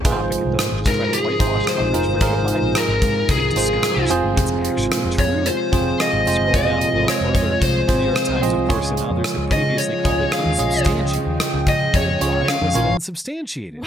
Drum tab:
HH |xxxxxxxx|xxxxxxxx|xxxxxxxx|xxxxxxxx|
SD |--r---r-|--r---r-|--r---r-|--r---r-|
BD |o--o-o--|o--oo---|o--o-o--|o--ooo--|

HH |xxxxxxxx|xxxxxxxx|
SD |--r---r-|--r---r-|
BD |o--o-o--|o--oo---|